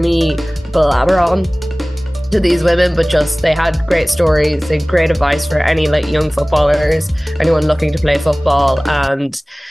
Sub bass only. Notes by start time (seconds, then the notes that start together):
Already playing: C2
0.12 C2
0.30 A1
1.27 E2
1.44 C2
2.94 C2
3.12 A1
4.09 E2
4.27 D2
5.77 D2
5.95 C2
6.91 G2
7.09 D2
8.59 D2
8.77 C2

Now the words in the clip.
me blabber on to these women, but just they had great stories, they great advice for any like young footballers, anyone looking to play football, and